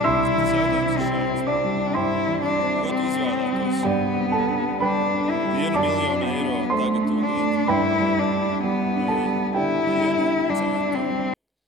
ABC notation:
X:1
M:4/4
L:1/8
Q:1/4=63
K:C
V:1 name="Cello"
E2 C D E D C2 | B,2 D E D B, A, D | E D B,2 E2 D C |]
V:2 name="Grand piano"
[ec'e']3 [dd'] [cgc']3 z | [Gdg] [Aa] [Bgb]2 [dad']2 [cc']2 | [Bgb]3 [Aa] [Gdg]3 z |]
V:3 name="Grand piano" clef=bass
(3C,, E, C (3G C G, (3G,, E, C (3G C G, | (3G,, G, D (3G, D G, (3^F,, ^F, D (3A D A, | (3G,, G, D (3G, D G, (3D, G, D (3G, D G, |]